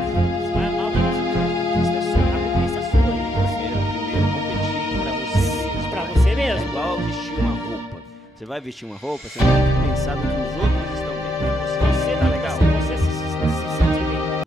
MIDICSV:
0, 0, Header, 1, 11, 480
1, 0, Start_track
1, 0, Key_signature, -3, "minor"
1, 0, Tempo, 798935
1, 1769, Time_signature, 4, 2, 24, 8
1, 3210, Tempo, 813008
1, 6090, Tempo, 797872
1, 8625, End_track
2, 0, Start_track
2, 0, Title_t, "Violin section"
2, 0, Program_c, 0, 48
2, 0, Note_on_c, 0, 77, 63
2, 2223, Note_off_c, 0, 77, 0
2, 2250, Note_on_c, 0, 75, 57
2, 3690, Note_on_c, 0, 74, 54
2, 3693, Note_off_c, 0, 75, 0
2, 4635, Note_off_c, 0, 74, 0
2, 5607, Note_on_c, 0, 74, 73
2, 7502, Note_off_c, 0, 74, 0
2, 7523, Note_on_c, 0, 75, 64
2, 8625, Note_off_c, 0, 75, 0
2, 8625, End_track
3, 0, Start_track
3, 0, Title_t, "Woodwind section"
3, 0, Program_c, 1, 71
3, 5610, Note_on_c, 1, 72, 91
3, 5610, Note_on_c, 1, 74, 95
3, 5612, Note_on_c, 1, 60, 97
3, 5612, Note_on_c, 1, 67, 93
3, 7504, Note_off_c, 1, 72, 0
3, 7504, Note_off_c, 1, 74, 0
3, 7532, Note_on_c, 1, 75, 73
3, 7534, Note_on_c, 1, 70, 76
3, 8625, Note_off_c, 1, 60, 0
3, 8625, Note_off_c, 1, 67, 0
3, 8625, Note_off_c, 1, 70, 0
3, 8625, Note_off_c, 1, 75, 0
3, 8625, End_track
4, 0, Start_track
4, 0, Title_t, "Violin section"
4, 0, Program_c, 2, 48
4, 0, Note_on_c, 2, 68, 58
4, 1772, Note_off_c, 2, 68, 0
4, 1775, Note_on_c, 2, 70, 62
4, 4635, Note_off_c, 2, 70, 0
4, 5612, Note_on_c, 2, 67, 81
4, 8625, Note_off_c, 2, 67, 0
4, 8625, End_track
5, 0, Start_track
5, 0, Title_t, "French horn section"
5, 0, Program_c, 3, 60
5, 0, Note_on_c, 3, 56, 61
5, 0, Note_on_c, 3, 65, 54
5, 1670, Note_off_c, 3, 56, 0
5, 1670, Note_off_c, 3, 65, 0
5, 1772, Note_on_c, 3, 58, 55
5, 1775, Note_on_c, 3, 63, 61
5, 3672, Note_off_c, 3, 63, 0
5, 3695, Note_on_c, 3, 62, 44
5, 4633, Note_off_c, 3, 58, 0
5, 4637, Note_off_c, 3, 62, 0
5, 5616, Note_on_c, 3, 74, 69
5, 5618, Note_on_c, 3, 51, 68
5, 7507, Note_off_c, 3, 74, 0
5, 7525, Note_on_c, 3, 63, 61
5, 8625, Note_off_c, 3, 51, 0
5, 8625, Note_off_c, 3, 63, 0
5, 8625, End_track
6, 0, Start_track
6, 0, Title_t, "Viola section"
6, 0, Program_c, 4, 48
6, 0, Note_on_c, 4, 60, 65
6, 72, Note_off_c, 4, 60, 0
6, 89, Note_on_c, 4, 53, 44
6, 137, Note_off_c, 4, 53, 0
6, 329, Note_on_c, 4, 56, 49
6, 377, Note_off_c, 4, 56, 0
6, 568, Note_on_c, 4, 60, 66
6, 791, Note_off_c, 4, 60, 0
6, 806, Note_on_c, 4, 53, 52
6, 854, Note_off_c, 4, 53, 0
6, 1049, Note_on_c, 4, 56, 46
6, 1098, Note_off_c, 4, 56, 0
6, 1290, Note_on_c, 4, 60, 61
6, 1513, Note_off_c, 4, 60, 0
6, 1526, Note_on_c, 4, 53, 53
6, 1574, Note_off_c, 4, 53, 0
6, 1771, Note_on_c, 4, 58, 59
6, 1993, Note_off_c, 4, 58, 0
6, 2006, Note_on_c, 4, 51, 45
6, 2054, Note_off_c, 4, 51, 0
6, 2250, Note_on_c, 4, 55, 44
6, 2298, Note_off_c, 4, 55, 0
6, 2494, Note_on_c, 4, 58, 55
6, 2715, Note_off_c, 4, 58, 0
6, 2732, Note_on_c, 4, 51, 43
6, 2780, Note_off_c, 4, 51, 0
6, 2970, Note_on_c, 4, 55, 40
6, 3018, Note_off_c, 4, 55, 0
6, 3210, Note_on_c, 4, 58, 52
6, 3434, Note_off_c, 4, 58, 0
6, 3452, Note_on_c, 4, 51, 49
6, 3499, Note_off_c, 4, 51, 0
6, 3686, Note_on_c, 4, 58, 51
6, 3913, Note_off_c, 4, 58, 0
6, 3929, Note_on_c, 4, 50, 37
6, 3976, Note_off_c, 4, 50, 0
6, 4174, Note_on_c, 4, 53, 39
6, 4221, Note_off_c, 4, 53, 0
6, 4413, Note_on_c, 4, 58, 44
6, 4638, Note_off_c, 4, 58, 0
6, 5616, Note_on_c, 4, 63, 80
6, 5837, Note_off_c, 4, 63, 0
6, 6091, Note_on_c, 4, 62, 49
6, 6139, Note_off_c, 4, 62, 0
6, 6327, Note_on_c, 4, 63, 53
6, 6554, Note_off_c, 4, 63, 0
6, 6812, Note_on_c, 4, 62, 47
6, 6860, Note_off_c, 4, 62, 0
6, 7049, Note_on_c, 4, 63, 63
6, 7273, Note_off_c, 4, 63, 0
6, 7291, Note_on_c, 4, 63, 50
6, 7339, Note_off_c, 4, 63, 0
6, 7527, Note_on_c, 4, 63, 65
6, 7753, Note_off_c, 4, 63, 0
6, 8003, Note_on_c, 4, 58, 48
6, 8051, Note_off_c, 4, 58, 0
6, 8251, Note_on_c, 4, 63, 67
6, 8474, Note_off_c, 4, 63, 0
6, 8625, End_track
7, 0, Start_track
7, 0, Title_t, "Cello section"
7, 0, Program_c, 5, 48
7, 88, Note_on_c, 5, 41, 50
7, 136, Note_off_c, 5, 41, 0
7, 332, Note_on_c, 5, 41, 48
7, 380, Note_off_c, 5, 41, 0
7, 569, Note_on_c, 5, 41, 72
7, 617, Note_off_c, 5, 41, 0
7, 808, Note_on_c, 5, 41, 53
7, 856, Note_off_c, 5, 41, 0
7, 1051, Note_on_c, 5, 41, 47
7, 1099, Note_off_c, 5, 41, 0
7, 1292, Note_on_c, 5, 41, 65
7, 1340, Note_off_c, 5, 41, 0
7, 1528, Note_on_c, 5, 41, 54
7, 1576, Note_off_c, 5, 41, 0
7, 1767, Note_on_c, 5, 43, 70
7, 1815, Note_off_c, 5, 43, 0
7, 2008, Note_on_c, 5, 43, 45
7, 2056, Note_off_c, 5, 43, 0
7, 2247, Note_on_c, 5, 43, 43
7, 2295, Note_off_c, 5, 43, 0
7, 2486, Note_on_c, 5, 43, 69
7, 2535, Note_off_c, 5, 43, 0
7, 2727, Note_on_c, 5, 43, 51
7, 2775, Note_off_c, 5, 43, 0
7, 2967, Note_on_c, 5, 43, 43
7, 3015, Note_off_c, 5, 43, 0
7, 3204, Note_on_c, 5, 43, 56
7, 3252, Note_off_c, 5, 43, 0
7, 3453, Note_on_c, 5, 43, 40
7, 3500, Note_off_c, 5, 43, 0
7, 3697, Note_on_c, 5, 46, 54
7, 3744, Note_off_c, 5, 46, 0
7, 3937, Note_on_c, 5, 46, 39
7, 3985, Note_off_c, 5, 46, 0
7, 4177, Note_on_c, 5, 46, 40
7, 4224, Note_off_c, 5, 46, 0
7, 4423, Note_on_c, 5, 46, 53
7, 4470, Note_off_c, 5, 46, 0
7, 5619, Note_on_c, 5, 48, 89
7, 5839, Note_off_c, 5, 48, 0
7, 6092, Note_on_c, 5, 48, 49
7, 6140, Note_off_c, 5, 48, 0
7, 6326, Note_on_c, 5, 48, 73
7, 6374, Note_off_c, 5, 48, 0
7, 6807, Note_on_c, 5, 48, 46
7, 6855, Note_off_c, 5, 48, 0
7, 7047, Note_on_c, 5, 48, 61
7, 7095, Note_off_c, 5, 48, 0
7, 7285, Note_on_c, 5, 48, 52
7, 7333, Note_off_c, 5, 48, 0
7, 7524, Note_on_c, 5, 51, 72
7, 7573, Note_off_c, 5, 51, 0
7, 8009, Note_on_c, 5, 51, 51
7, 8057, Note_off_c, 5, 51, 0
7, 8247, Note_on_c, 5, 51, 75
7, 8295, Note_off_c, 5, 51, 0
7, 8625, End_track
8, 0, Start_track
8, 0, Title_t, "Double bass section"
8, 0, Program_c, 6, 48
8, 94, Note_on_c, 6, 29, 46
8, 142, Note_off_c, 6, 29, 0
8, 331, Note_on_c, 6, 29, 45
8, 380, Note_off_c, 6, 29, 0
8, 571, Note_on_c, 6, 29, 67
8, 619, Note_off_c, 6, 29, 0
8, 815, Note_on_c, 6, 29, 49
8, 863, Note_off_c, 6, 29, 0
8, 1057, Note_on_c, 6, 29, 46
8, 1105, Note_off_c, 6, 29, 0
8, 1293, Note_on_c, 6, 29, 65
8, 1341, Note_off_c, 6, 29, 0
8, 1533, Note_on_c, 6, 29, 55
8, 1581, Note_off_c, 6, 29, 0
8, 1772, Note_on_c, 6, 31, 62
8, 1820, Note_off_c, 6, 31, 0
8, 2013, Note_on_c, 6, 31, 42
8, 2061, Note_off_c, 6, 31, 0
8, 2252, Note_on_c, 6, 31, 40
8, 2300, Note_off_c, 6, 31, 0
8, 2494, Note_on_c, 6, 31, 66
8, 2542, Note_off_c, 6, 31, 0
8, 2732, Note_on_c, 6, 31, 44
8, 2780, Note_off_c, 6, 31, 0
8, 2968, Note_on_c, 6, 31, 46
8, 3016, Note_off_c, 6, 31, 0
8, 3218, Note_on_c, 6, 31, 56
8, 3265, Note_off_c, 6, 31, 0
8, 3451, Note_on_c, 6, 31, 43
8, 3498, Note_off_c, 6, 31, 0
8, 3693, Note_on_c, 6, 34, 52
8, 3740, Note_off_c, 6, 34, 0
8, 3929, Note_on_c, 6, 34, 36
8, 3977, Note_off_c, 6, 34, 0
8, 4179, Note_on_c, 6, 34, 34
8, 4226, Note_off_c, 6, 34, 0
8, 4412, Note_on_c, 6, 34, 52
8, 4459, Note_off_c, 6, 34, 0
8, 5615, Note_on_c, 6, 36, 82
8, 5837, Note_off_c, 6, 36, 0
8, 6097, Note_on_c, 6, 36, 46
8, 6145, Note_off_c, 6, 36, 0
8, 6333, Note_on_c, 6, 36, 69
8, 6381, Note_off_c, 6, 36, 0
8, 6808, Note_on_c, 6, 36, 50
8, 6856, Note_off_c, 6, 36, 0
8, 7047, Note_on_c, 6, 36, 68
8, 7095, Note_off_c, 6, 36, 0
8, 7291, Note_on_c, 6, 36, 56
8, 7339, Note_off_c, 6, 36, 0
8, 7529, Note_on_c, 6, 39, 70
8, 7577, Note_off_c, 6, 39, 0
8, 8015, Note_on_c, 6, 39, 48
8, 8063, Note_off_c, 6, 39, 0
8, 8249, Note_on_c, 6, 39, 68
8, 8297, Note_off_c, 6, 39, 0
8, 8625, End_track
9, 0, Start_track
9, 0, Title_t, "Impact"
9, 0, Program_c, 7, 103
9, 5617, Note_on_c, 7, 60, 66
9, 7531, Note_off_c, 7, 60, 0
9, 8625, End_track
10, 0, Start_track
10, 0, Title_t, "Reverse cymbal"
10, 0, Program_c, 8, 119
10, 3694, Note_on_c, 8, 60, 44
10, 5618, Note_off_c, 8, 60, 0
10, 8625, End_track
11, 0, Start_track
11, 0, Title_t, "Taiko and cinematic ensemble drums"
11, 1292, Note_on_c, 9, 41, 69
11, 1352, Note_off_c, 9, 41, 0
11, 1771, Note_on_c, 9, 41, 81
11, 1831, Note_off_c, 9, 41, 0
11, 3216, Note_on_c, 9, 41, 68
11, 3275, Note_off_c, 9, 41, 0
11, 3693, Note_on_c, 9, 41, 91
11, 3752, Note_off_c, 9, 41, 0
11, 5616, Note_on_c, 9, 41, 97
11, 5675, Note_off_c, 9, 41, 0
11, 5853, Note_on_c, 9, 43, 46
11, 5912, Note_off_c, 9, 43, 0
11, 6333, Note_on_c, 9, 41, 68
11, 6393, Note_off_c, 9, 41, 0
11, 7046, Note_on_c, 9, 41, 74
11, 7106, Note_off_c, 9, 41, 0
11, 7288, Note_on_c, 9, 43, 51
11, 7348, Note_off_c, 9, 43, 0
11, 7527, Note_on_c, 9, 41, 99
11, 7588, Note_off_c, 9, 41, 0
11, 7768, Note_on_c, 9, 43, 46
11, 7828, Note_off_c, 9, 43, 0
11, 8244, Note_on_c, 9, 41, 79
11, 8304, Note_off_c, 9, 41, 0
11, 8625, End_track
0, 0, End_of_file